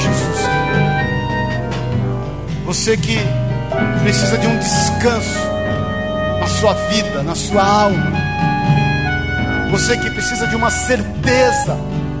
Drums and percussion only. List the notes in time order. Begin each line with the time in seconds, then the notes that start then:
0.06 kick, closed hi-hat
0.68 closed hi-hat
1.29 snare
1.50 snare
1.71 snare
1.92 kick, closed hi-hat
2.54 closed hi-hat
3.16 snare, closed hi-hat
11.23 kick, closed hi-hat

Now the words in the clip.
Jesus. Você que precisa de um descanso na sua vida, na sua alma. Você que precisa de uma certeza